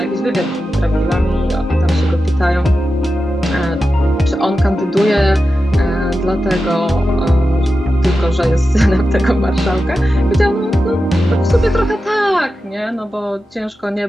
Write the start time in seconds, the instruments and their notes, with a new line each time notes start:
Already playing: tine electric piano G#3 C4 D#4 A#4 G5, clean electric guitar G4 G#4 C5, string machine C5 G5 D#6
0.35 snare, closed hi-hat
0.55 closed hi-hat
0.73 fm bass G#1, muted clean electric guitar stroke, closed hi-hat
0.92 tine electric piano G#3 C4 D#4 A#4 G5
1.11 fm bass D#1, clean electric guitar G4 G#4 C5, kick, closed hi-hat
1.50 closed hi-hat
1.70 fm bass D#2, clean electric guitar G4 G#4 C5
1.89 snare, closed hi-hat
2.08 muted clean electric guitar stroke
2.27 fm bass C#2, muted clean electric guitar stroke, closed hi-hat
2.64 tine electric piano G#3 C#4 D#4 F4 C5, string machine C#4 F5 C6 D#6, clean electric guitar D#4 F4 C5, kick, closed hi-hat
3.03 clean electric guitar D#4 F4 C5, closed hi-hat
3.43 snare, closed hi-hat
3.63 closed hi-hat
3.81 fm bass C#2, clean electric guitar G#5, muted clean electric guitar stroke, closed hi-hat
3.94 clean electric guitar A#5
3.99 tine electric piano G#3 C#4 D#4 F4 A#4
4.19 clean electric guitar D#4 F4 D#5 G#5, kick, closed hi-hat
4.40 clean electric guitar G5
4.58 clean electric guitar F5, kick, closed hi-hat
4.77 clean electric guitar D#4 F4 C5
4.97 clean electric guitar D#5, snare, closed hi-hat
5.16 fm bass C#2, clean electric guitar C#5, muted clean electric guitar stroke
5.35 clean electric guitar D#5, muted clean electric guitar stroke, closed hi-hat
5.72 fm bass F1, tine electric piano G#3 C4 D#4 F4 G4, string machine G#3 F5, kick, closed hi-hat
6.12 closed hi-hat
6.51 snare, closed hi-hat
6.71 closed hi-hat
6.89 fm bass F1, closed hi-hat
7.07 tine electric piano G#3 C4 D#4 F4 G4
7.27 fm bass C2, kick, closed hi-hat
7.66 closed hi-hat
7.86 fm bass C2
8.05 snare, closed hi-hat
8.43 fm bass C2, closed hi-hat
8.78 tine electric piano G3 A#3 C4 D#4 G4, string machine A#4 G5, kick, closed hi-hat
9.20 closed hi-hat
9.58 snare, closed hi-hat
9.78 closed hi-hat
9.96 fm bass C2, closed hi-hat
10.15 tine electric piano G3 A#3 C4 D#4 F4
10.34 kick, closed hi-hat
10.72 tine electric piano G3 A#3 C4 D#4 C5, kick, closed hi-hat
10.93 fm bass F2
11.12 fm bass F2, snare, closed hi-hat
11.30 tine electric piano G3 A#3 C4 D#4 C5
11.48 fm bass F1, tine electric piano G#3 C4 D#4 F4, string machine G#3 C4 D#5 F5, kick, crash
11.52 tine electric piano G4